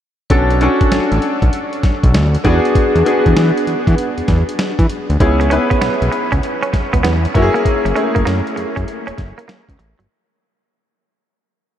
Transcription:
0.30 0.68 B1 loud
0.30 0.57 C#4 medium
0.30 0.57 D4 medium
0.30 0.57 F#4 medium
0.30 0.58 A4 medium
0.30 kick loud
0.30 closed hi-hat medium
0.50 closed hi-hat soft
0.61 1.65 C#4 medium
0.61 1.65 D4 medium
0.61 1.65 F#4 medium
0.61 1.65 A4 medium
0.61 closed hi-hat medium
0.81 kick medium
0.81 closed hi-hat soft
0.91 1.00 A1 medium
0.91 snare loud
0.91 closed hi-hat medium
1.12 1.20 A1 medium
1.12 closed hi-hat soft
1.22 closed hi-hat medium
1.42 1.50 B1 medium
1.42 kick medium
1.42 closed hi-hat medium
1.53 closed hi-hat medium
1.73 closed hi-hat soft
1.83 1.92 B1 soft
1.83 kick medium
1.83 snare medium
1.83 closed hi-hat medium
2.03 2.16 B1 medium
2.03 kick loud
2.03 closed hi-hat medium
2.14 2.37 D2 loud
2.14 snare loud
2.14 closed hi-hat medium
2.35 closed hi-hat medium
2.44 2.60 E2 loud
2.44 2.98 B3 medium
2.44 2.98 D4 medium
2.44 2.99 F#4 medium
2.44 2.99 G#4 loud
2.44 kick medium
2.44 closed hi-hat medium
2.65 closed hi-hat soft
2.75 kick loud
2.75 closed hi-hat medium
2.95 3.03 E2 medium
2.95 closed hi-hat medium
3.05 4.09 B3 medium
3.05 4.09 D4 medium
3.05 4.10 F#4 medium
3.05 4.10 G#4 medium
3.05 closed hi-hat medium
3.26 3.34 E2 medium
3.26 kick medium
3.26 closed hi-hat soft
3.36 3.52 E3 loud
3.36 snare loud
3.36 closed hi-hat medium
3.57 closed hi-hat medium
3.67 3.75 E3 medium
3.67 closed hi-hat medium
3.87 3.95 E3 loud
3.87 kick medium
3.87 closed hi-hat medium
3.98 closed hi-hat medium
4.18 4.22 E2 soft
4.18 closed hi-hat soft
4.28 4.44 E2 medium
4.28 kick medium
4.28 snare medium
4.28 closed hi-hat medium
4.49 closed hi-hat medium
4.59 snare loud
4.59 closed hi-hat medium
4.79 4.87 E3 medium
4.79 kick medium
4.79 closed hi-hat medium
4.89 closed hi-hat medium
5.10 5.17 D2 medium
5.10 closed hi-hat soft
5.20 5.58 C#2 loud
5.20 5.47 B3 medium
5.20 5.47 C#4 medium
5.20 5.47 E4 medium
5.20 5.48 G#4 medium
5.20 kick loud
5.20 closed hi-hat medium
5.40 muted clean electric guitar stroke soft
5.40 closed hi-hat soft
5.50 6.55 B3 medium
5.50 5.63 C#4 medium
5.50 6.55 C#4 medium
5.50 6.55 E4 medium
5.50 6.55 B4 medium
5.50 closed hi-hat medium
5.70 5.77 B3 medium
5.70 kick medium
5.70 closed hi-hat soft
5.81 5.90 B1 medium
5.81 5.94 B3 medium
5.81 snare loud
5.81 closed hi-hat medium
6.02 6.09 B1 medium
6.02 closed hi-hat medium
6.12 muted clean electric guitar stroke soft
6.12 closed hi-hat medium
6.32 6.40 C#2 medium
6.32 6.39 C#4 medium
6.32 kick medium
6.32 closed hi-hat medium
6.43 closed hi-hat medium
6.63 6.69 C#4 medium
6.63 closed hi-hat soft
6.73 6.81 C#2 soft
6.73 muted clean electric guitar stroke soft
6.73 kick medium
6.73 snare medium
6.73 closed hi-hat medium
6.93 7.01 C#2 medium
6.93 7.00 B3 medium
6.93 kick loud
6.93 closed hi-hat medium
7.03 7.27 E2 loud
7.03 7.16 B3 medium
7.03 snare loud
7.03 closed hi-hat medium
7.25 closed hi-hat medium
7.34 7.50 F#1 loud
7.34 7.88 A#3 medium
7.34 7.88 C#4 medium
7.34 7.89 E4 medium
7.34 7.43 F#4 medium
7.34 muted clean electric guitar stroke soft
7.34 kick loud
7.34 closed hi-hat medium
7.42 7.92 G#4 loud
7.54 7.61 A#3 medium
7.54 closed hi-hat soft
7.65 kick loud
7.65 closed hi-hat medium
7.85 7.93 F#1 medium
7.85 muted clean electric guitar stroke soft
7.85 closed hi-hat medium
7.96 8.04 A3 medium
7.96 8.08 C#4 medium
7.96 9.00 C#4 medium
7.96 9.00 E4 medium
7.96 9.00 G#4 medium
7.96 closed hi-hat medium
8.02 9.03 A#3 medium
8.15 8.24 F#1 medium
8.15 8.22 A#3 medium
8.15 kick medium
8.15 closed hi-hat soft
8.25 8.42 F#2 loud
8.25 8.39 A#3 medium
8.25 snare loud
8.25 closed hi-hat medium
8.47 closed hi-hat medium
8.56 8.65 F#2 soft
8.56 muted clean electric guitar stroke soft
8.56 closed hi-hat medium
8.76 8.85 F#2 loud
8.76 8.83 C#4 medium
8.76 kick medium
8.76 closed hi-hat medium
8.88 closed hi-hat medium
9.07 9.12 F#1 soft
9.07 9.14 C#4 medium
9.07 closed hi-hat soft
9.18 9.33 F#1 medium
9.18 muted clean electric guitar stroke soft
9.18 kick medium
9.18 snare medium
9.18 closed hi-hat medium
9.38 9.45 A#3 medium
9.38 closed hi-hat medium
9.48 9.61 A#3 medium
9.48 snare loud
9.48 closed hi-hat medium
9.69 9.77 C#2 medium
9.69 kick medium
9.69 closed hi-hat medium
9.79 9.95 A1 medium
9.79 muted clean electric guitar stroke soft
9.79 closed hi-hat medium
9.99 10.07 G1 medium
9.99 10.06 F#3 medium
9.99 closed hi-hat soft

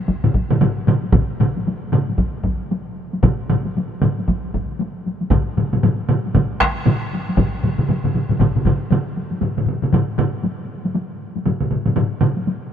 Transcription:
0.08 taiko medium
0.08 taiko high medium
0.24 taiko low-mid medium
0.24 taiko mid medium
0.34 taiko medium
0.34 taiko high medium
0.51 taiko low-mid medium
0.51 taiko mid medium
0.51 taiko high soft
0.61 taiko low-mid loud
0.61 taiko mid medium
0.61 taiko high medium
0.87 taiko low-mid loud
0.87 taiko mid loud
0.87 taiko high medium
1.03 taiko high medium
1.13 taiko loud
1.13 taiko low-mid medium
1.13 taiko mid medium
1.13 taiko high medium
1.40 taiko low-mid medium
1.40 taiko mid medium
1.40 taiko high medium
1.56 taiko high medium
1.67 taiko high medium
1.93 taiko low-mid medium
1.93 taiko mid medium
1.93 taiko high medium
2.09 taiko high medium
2.18 taiko medium
2.18 taiko high medium
2.44 taiko medium
2.44 taiko high medium
2.71 taiko high medium
3.13 taiko high medium
3.23 taiko medium
3.23 taiko low-mid medium
3.23 taiko mid medium
3.23 taiko high medium
3.50 taiko low-mid medium
3.50 taiko mid medium
3.50 taiko high medium
3.66 taiko high medium
3.77 taiko high medium
4.02 taiko low-mid medium
4.02 taiko mid medium
4.02 taiko high medium
4.19 taiko high medium
4.28 taiko medium
4.28 taiko high medium
4.54 taiko medium
4.54 taiko high medium
4.79 taiko high medium
5.06 taiko high medium
5.21 taiko high medium
5.31 taiko medium
5.31 taiko low-mid medium
5.31 taiko mid loud
5.31 taiko high medium
5.57 taiko low-mid medium
5.57 taiko mid medium
5.57 taiko high medium
5.73 taiko low-mid medium
5.73 taiko mid medium
5.73 taiko high medium
5.83 taiko low-mid loud
5.83 taiko mid medium
5.83 taiko high medium
6.09 taiko low-mid medium
6.09 taiko mid medium
6.09 taiko high medium
6.26 taiko high medium
6.35 taiko medium
6.35 taiko low-mid medium
6.35 taiko mid loud
6.35 taiko high medium
6.60 taiko rim medium
6.60 taiko medium
6.60 taiko high medium
6.86 taiko low-mid medium
6.86 taiko mid medium
6.86 taiko high medium
7.13 taiko high medium
7.29 taiko high medium
7.37 taiko medium
7.37 taiko low-mid medium
7.37 taiko mid medium
7.37 taiko high medium
7.63 taiko low-mid medium
7.63 taiko mid medium
7.63 taiko high medium
7.78 taiko low-mid medium
7.78 taiko mid medium
7.89 taiko low-mid medium
7.89 taiko mid medium
7.89 taiko high medium
8.04 taiko low-mid medium
8.04 taiko mid medium
8.14 taiko low-mid medium
8.14 taiko mid medium
8.14 taiko high soft
8.29 taiko low-mid medium
8.29 taiko mid medium
8.29 taiko high medium
8.39 taiko medium
8.39 taiko low-mid medium
8.39 taiko mid loud
8.39 taiko high medium
8.55 taiko low-mid medium
8.55 taiko mid medium
8.65 taiko medium
8.65 taiko low-mid medium
8.65 taiko mid medium
8.65 taiko high medium
8.91 taiko low-mid medium
8.91 taiko mid medium
8.91 taiko high medium
9.17 taiko high soft
9.32 taiko high medium
9.41 taiko low-mid medium
9.41 taiko mid medium
9.41 taiko high medium
9.57 taiko low-mid medium
9.57 taiko mid medium
9.66 taiko low-mid medium
9.66 taiko mid medium
9.82 taiko low-mid medium
9.82 taiko mid medium
9.93 taiko low-mid loud
9.93 taiko mid medium
9.93 taiko high medium
10.18 taiko low-mid medium
10.18 taiko mid medium
10.43 taiko high medium
10.85 taiko high medium
10.95 taiko high medium
11.36 taiko high medium
11.46 taiko low-mid medium
11.46 taiko mid medium
11.46 taiko high medium
11.61 taiko low-mid medium
11.61 taiko mid medium
11.71 taiko low-mid medium
11.71 taiko mid medium
11.86 taiko low-mid medium
11.86 taiko mid medium
11.86 taiko high medium
11.96 taiko low-mid loud
11.96 taiko mid medium
11.96 taiko high medium
12.21 taiko low-mid loud
12.21 taiko mid loud
12.37 taiko high medium
12.48 taiko high medium

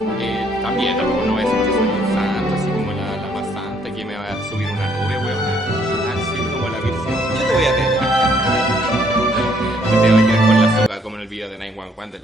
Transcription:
0.06 0.46 C2 medium
0.06 0.29 G3 medium
0.06 0.76 G3 medium
0.06 0.29 E4 medium
0.06 0.74 G4 medium
0.06 0.52 E5 medium
0.53 0.99 G5 medium
0.75 0.99 B3 medium
0.75 0.99 B4 loud
0.98 1.36 C2 medium
0.98 1.20 F#3 medium
0.98 1.21 C4 medium
0.98 1.20 D4 medium
0.98 1.21 C5 loud
0.98 1.43 A5 medium
1.20 1.28 A3 medium
1.20 1.28 A4 loud
1.43 1.87 B1 medium
1.43 1.65 G3 medium
1.43 1.77 B3 medium
1.43 1.87 D4 medium
1.43 1.77 B4 loud
1.43 1.90 D5 medium
1.67 1.90 F#3 medium
1.77 1.89 A3 medium
1.77 1.90 A4 medium
1.88 2.37 C2 medium
1.88 2.36 E3 medium
1.88 2.35 G3 medium
1.88 2.35 C4 medium
1.88 2.36 G4 loud
1.88 2.37 E5 medium
2.36 2.84 D2 medium
2.36 2.84 D3 medium
2.36 2.72 F#3 medium
2.36 2.84 C4 medium
2.36 2.72 F#4 medium
2.36 2.85 F#5 medium
2.71 2.76 A3 medium
2.71 2.85 A4 medium
2.84 4.09 G1 medium
2.84 4.07 D3 medium
2.84 4.03 G3 medium
2.84 4.07 B3 soft
2.84 4.03 G4 medium
2.84 4.04 D5 medium
4.29 4.37 G1 medium
4.29 4.37 G2 medium
4.29 4.62 D5 medium
4.29 4.62 D6 loud
4.52 4.61 G1 medium
4.52 4.60 G2 medium
4.64 4.69 A5 medium
4.64 4.69 A6 loud
4.75 4.83 G1 medium
4.75 4.83 G2 medium
4.75 5.20 B4 medium
4.75 5.22 G5 medium
4.75 5.22 G6 loud
4.98 5.07 G1 medium
4.98 5.06 G2 medium
5.21 5.30 G1 medium
5.21 5.29 G2 medium
5.21 5.68 A4 medium
5.21 5.68 F#5 loud
5.21 5.69 F#6 loud
5.45 5.53 G1 medium
5.45 5.53 G2 medium
5.69 5.77 E1 medium
5.69 5.77 E2 medium
5.69 6.59 G4 medium
5.69 6.14 E5 medium
5.69 6.15 E6 loud
5.92 6.00 E1 medium
5.92 6.00 E2 medium
6.15 6.23 E1 medium
6.15 6.23 E2 medium
6.15 6.83 D5 medium
6.15 6.83 D6 loud
6.38 6.46 E1 medium
6.38 6.46 E2 medium
6.61 6.69 E1 medium
6.61 6.69 E2 medium
6.61 7.08 B4 medium
6.84 6.92 E1 medium
6.84 6.92 E2 medium
7.07 7.15 C2 medium
7.07 7.15 C3 medium
7.07 7.98 C5 loud
7.07 7.39 E5 loud
7.07 7.40 E6 loud
7.30 7.38 C2 medium
7.30 7.38 C3 medium
7.41 7.46 B5 loud
7.41 7.54 B6 loud
7.52 7.62 C2 medium
7.52 7.61 C3 medium
7.52 7.98 A5 medium
7.52 8.00 A6 loud
7.76 7.85 C2 medium
7.76 7.84 C3 medium
7.99 8.08 C2 medium
7.99 8.07 C3 medium
7.99 8.46 E5 loud
7.99 8.45 G5 loud
7.99 8.45 G6 loud
8.22 8.32 C2 loud
8.22 8.30 C3 medium
8.44 8.55 B1 loud
8.44 8.53 B2 loud
8.44 8.91 B4 loud
8.44 8.90 E5 loud
8.44 8.91 E6 loud
8.68 8.78 B1 medium
8.68 8.76 B2 medium
8.90 9.00 B1 medium
8.90 8.99 B2 medium
8.90 9.58 D5 medium
8.90 9.37 D5 loud
8.90 9.61 D6 loud
9.14 9.22 B1 loud
9.14 9.22 B2 loud
9.37 9.45 B1 loud
9.37 9.45 B2 loud
9.37 9.83 B4 loud
9.60 9.68 B1 loud
9.60 9.68 B2 medium
9.82 10.23 A1 loud
9.82 10.23 A2 loud
9.82 10.28 C5 loud
9.82 10.15 E5 loud
9.82 10.15 E6 loud
10.16 10.21 B5 loud
10.16 10.29 B6 loud
10.28 10.69 A1 loud
10.28 10.69 A2 loud
10.28 10.75 D5 loud
10.28 10.73 A5 loud
10.28 10.75 A6 loud
10.73 10.86 A1 loud
10.73 10.86 A2 loud
10.73 10.86 C5 loud
10.73 10.86 F#5 loud
10.73 10.86 F#6 loud

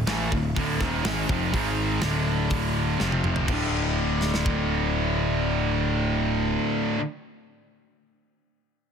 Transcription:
0.07 0.29 A1 loud
0.07 0.31 A2 loud
0.07 0.31 E3 loud
0.07 0.31 A3 loud
0.07 snare loud
0.07 open hi-hat medium
0.32 0.54 D1 medium
0.32 0.51 D2 medium
0.32 0.51 A2 medium
0.32 kick medium
0.56 0.79 D1 loud
0.56 0.80 D2 medium
0.56 0.80 A2 loud
0.56 0.80 D3 loud
0.56 kick loud
0.56 open hi-hat medium
0.81 1.03 D#1 loud
0.81 1.05 D#2 loud
0.81 1.05 A#2 medium
0.81 1.05 D#3 loud
0.81 kick loud
0.81 snare soft
1.05 1.27 G#1 loud
1.05 1.29 G#2 loud
1.05 1.29 D#3 loud
1.05 1.29 G#3 loud
1.05 snare loud
1.05 open hi-hat medium
1.29 1.51 F1 medium
1.29 1.52 F2 medium
1.29 1.52 C3 loud
1.29 1.53 F3 loud
1.29 kick loud
1.52 1.99 G#1 medium
1.52 2.00 G#2 loud
1.52 2.01 D#3 medium
1.52 2.01 G#3 medium
1.52 kick loud
1.52 open hi-hat medium
2.02 2.96 D1 loud
2.02 2.98 D2 medium
2.02 2.98 A2 loud
2.02 2.99 D3 loud
2.02 snare loud
2.02 open hi-hat medium
2.50 kick loud
2.50 open hi-hat medium
2.98 3.45 F1 medium
2.98 3.46 F2 loud
2.98 3.47 C3 loud
2.98 3.48 F3 loud
2.98 snare medium
3.12 high tom medium
3.24 mid tom loud
3.36 floor tom loud
3.46 6.56 D1 loud
3.46 6.96 D2 medium
3.46 6.99 A2 loud
3.46 kick loud
3.46 crash medium
3.50 7.00 D3 loud
4.21 snare medium
4.34 snare medium
4.46 kick loud

